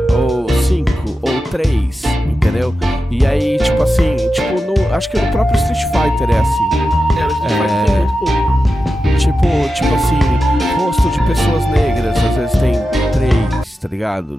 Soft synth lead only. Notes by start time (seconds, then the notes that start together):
Already playing: A#4
3.22 C5
4.40 D5
5.18 F5
5.95 A#5
8.66 G5
9.44 F5
9.82 A5
10.60 A#5
11.37 G5
11.76 F5
12.36 D#5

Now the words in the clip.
Ou cinco, ou três, entendeu? E aí, tipo assim, tipo, no. Acho que no próprio Street Fighter é assim. É, no Street Fighter tem muito pouco. Tipo, tipo assim, rosto de pessoas negras, às vezes tem três, tá ligado?